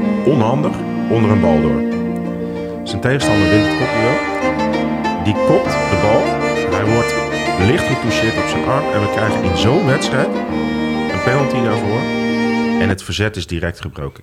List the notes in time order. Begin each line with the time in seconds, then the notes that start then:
Already playing: D#2 G#3 A#3 G4
0.00 D#4 C5
0.15 A#3
0.30 G3 G4
0.46 A#4
0.62 A#1 A#3 A#4
0.79 F4
0.96 D4
1.12 A#3
1.29 D4 A#4
1.44 A#3
1.60 F4 C5
1.76 A#4
1.91 F2 D5
2.08 F4
2.24 D4 C5
2.40 A#3
2.55 D4 A#4
2.73 A#3
2.88 F4 G4
3.05 A#4
3.20 D#2 D#4 D#5
3.36 A#4
3.52 D#4
3.66 G4
3.81 D4 D#4 D5
3.98 G4
4.12 A#4
4.27 G4
4.41 D#2 C4 C5
4.57 A3 A4 C5
4.73 A#3 F4 A#4
4.89 C4
5.04 A3 F4 A4
5.19 C4
5.34 C4 C5
5.51 F4
5.65 D2 D4 D5
5.81 A#4
5.96 F4
6.11 A#3
6.25 F4 F5
6.40 A#3 D4 D5
6.55 D#4 A#4 D#5
6.69 C4 F4 C5
6.86 D2 D4 D5
7.01 A#4
7.16 F4
7.31 A#3 D#4 D#5
7.46 F4 F5
7.60 A#3 G4 G5
7.75 D#4 A#4 D#5
7.91 F4 F5
8.05 D#2 D#4 D#5
8.21 A#4
8.36 D4 D#4 D5
8.51 A#3 G4 A#4
8.66 C4 D#4 C5
8.83 G4
8.97 A#4
9.12 G4
9.28 A#1 A#3 A#4
9.43 G3 G4 B4
9.59 G#3 D4 G#4
9.74 F4
9.88 G3 D4 G4
10.03 A#3 F4 A#4
10.18 G#3 G#4 B4
10.34 B3 F4 B4
10.48 D#2 A#3 A#4
10.64 A#4
10.78 D#4
10.94 G4
11.09 D4 D#4 D5
11.25 G4
11.39 C4 A#4 C5
11.55 G4
11.68 A#2 A#3 A#4
11.76 G#4
11.84 A#4
11.99 D#4
12.14 G4
12.29 D#4
12.44 G4
12.60 A#4
12.75 G4